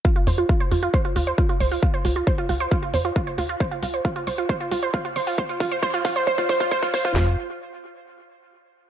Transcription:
<<
  \new Staff \with { instrumentName = "Synth arpeggio sound" } { \time 4/4 \key bes \dorian \tempo 4 = 135 f'16 f'16 c''16 f'16 f'16 c''16 f'16 f'16 c''16 f'16 f'16 c''16 f'16 f'16 c''16 f'16 | f'16 c''16 f'16 f'16 c''16 f'16 f'16 c''16 f'16 f'16 c''16 f'16 f'16 c''16 f'16 f'16 | c''16 f'16 f'16 c''16 f'16 f'16 c''16 f'16 c''16 f'16 f'16 c''16 f'16 f'16 c''16 f'16 | c''16 f'16 f'16 c''16 c''16 f'16 f'16 c''16 c''16 f'16 c''16 f'16 c''16 f'16 c''16 f'16 |
f'8 r2. r8 | }
  \new Staff \with { instrumentName = "Analog synth bass" } { \clef bass \time 4/4 \key bes \dorian r8 f,8 r8 f,8 r8 ees,8 r8 des,8 | r8 des,8 r8 des,8 r8 f,8 r8 ees,8 | r8 des,8 r8 des,8 r8 des,8 r8 aes,,8 | r8 bes,,8 r8 bes,,8 r8 bes,,8 r8 aes,,8 |
f,8 r2. r8 | }
  \new DrumStaff \with { instrumentName = "Drums" } \drummode { \time 4/4 <hh bd>16 hh16 hho16 hh16 <hh bd>16 hh16 hho16 hh16 <hh bd>16 hh16 hho16 hh16 <hh bd>16 hh16 hho16 hho16 | bd16 hh16 hho16 hh16 <hh bd>16 hh16 hho16 hh16 <hh bd>16 hh16 hho16 hh16 <hh bd>16 hh16 hho16 hh16 | <hh bd>16 hh16 hho16 hh16 <hh bd>16 hh16 hho16 hh16 <hh bd>16 hh16 hho16 hh16 <hh bd>16 hh16 hho16 hho16 | bd16 hh16 <hho bd>16 hh16 <hh bd>16 hh16 <hho bd>16 hh16 <hh bd>16 <hh bd>16 <hho bd>16 <hh bd>16 <hh bd>16 <hh bd>16 <hho bd>16 <hh bd>16 |
<hc sn>4 r4 r4 r4 | }
>>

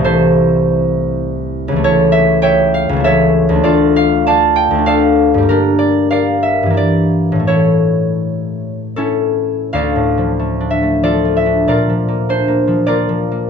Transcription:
<<
  \new Staff \with { instrumentName = "Harp" } { \time 3/4 \key a \minor \tempo 4 = 97 << { <c'' d'' e''>2. | \key d \minor cis''8 e''8 g''8 f''8 e''4 | d''8 f''8 a''8 g''8 f''4 | bes'8 d''8 f''8 e''8 d''4 |
cis''2 a'4 | f''4. e''8 d''8 e''8 | d''4 c''4 d''4 | } \\ { <e' a'>2. | <e' a'>4 <cis'' e''>4 <a' cis''>4 | <f' a'>4 <d'' f''>4 <a' d''>4 | <d' g'>4 <bes' d''>2 |
<e' a'>2 <cis' e'>4 | <a' d''>2 <f' a'>4 | <f' bes'>2 <f' bes'>4 | } >> }
  \new Staff \with { instrumentName = "Harp" } { \clef bass \time 3/4 \key a \minor << { r2. | \key d \minor r2. | r2. | r2. |
r2. | \tuplet 3/2 { d,8 a,8 f8 a8 d'8 a8 f8 a8 d'8 } | \tuplet 3/2 { bes,8 f8 bes8 d'8 bes8 f8 bes8 f8 bes8 } | } \\ { <c, e a>2. | <cis, e a>2 <cis, e a e'>4 | <d, a d'>2 <d, a d'>4 | <g, g bes>2 <g, e bes e'>4 |
<a, e a>2.~ | <a, e a>2. | r2. | } >> }
>>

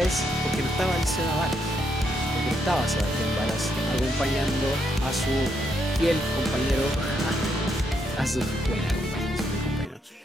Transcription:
<<
  \new Staff \with { instrumentName = "Lead electric guitar" } { \time 4/4 \key g \major \tempo 4 = 122 fis''4 fis''4 a''8. a''8. g''8 | fis''4 d''2~ d''8 d''8 | e''4 d''8 b'4 e''4 d''8~ | d''2.~ d''8 r8 |
f''16 d''16 c''4 a'16 f'8 a'16 f'8 d'4 | }
  \new Staff \with { instrumentName = "Distorted electric guitar" } { \clef bass \time 4/4 \key g \major <d, a, d>4. <d, a, d>2~ <d, a, d>8 | <d, a, d>4. <d, a, d>2~ <d, a, d>8 | <g, d g>4. <g, d g>2~ <g, d g>8 | <d, a, d>4. <d, a, d>2~ <d, a, d>8 |
<d, a, d>8 <d, a,>8 <d, a,>8 <d, a,>8 <d, a,>8 <d, a,>8 <d, a,>8 <d, a,>8 | }
  \new Staff \with { instrumentName = "Distorted electric guitar" } { \clef bass \time 4/4 \key g \major <d, a, d>1 | <d, a, d>1 | <d g>1 | <d, a, d>1 |
r1 | }
  \new Staff \with { instrumentName = "Overdriven electric guitar" } { \clef bass \time 4/4 \key g \major <d, a, d>1 | <d, a, d>1 | <g, d g>1 | <d, a, d>1 |
<d, a, d>8 <d, a,>8 <d, a,>8 <d, a,>8 <d, a,>8 <d, a,>8 <d, a,>8 <d, a,>8 | }
  \new Staff \with { instrumentName = "Picked electric bass" } { \clef bass \time 4/4 \key g \major d,,8 d,,8 d,,8 d,,8 fis,,8 d,,8 a,,8 d,,8 | d,,8 d,,8 d,,8 d,,8 fis,,8 d,,8 a,,8 a,,8 | g,,8 g,,8 g,,8 g,,8 b,,8 g,,8 d,8 g,,8 | d,,8 d,,8 d,,8 d,,8 fis,,8 d,,8 a,,8 d,,8 |
d,,8 d,,8 d,,8 d,,8 d,,8 d,,8 d,,8 d,,8 | }
  \new DrumStaff \with { instrumentName = "Drums" } \drummode { \time 4/4 <cymc bd>8 hho8 sn8 hho8 <hho bd>8 hho8 sn8 hho8 | <hho bd>8 hho8 sn8 hho8 <hho bd>8 hho8 <hho sn>8 hho8 | <cymc bd>8 hho8 <hho sn>8 hho8 <hho bd>8 hho8 <hho sn>8 hho8 | bd8 hho8 sn8 <hho bd>8 bd8 sn16 sn16 sn8 sn16 bd16 |
<hho bd>4 <hho sn>8 bd8 <hho bd>4 <hho sn>4 | }
>>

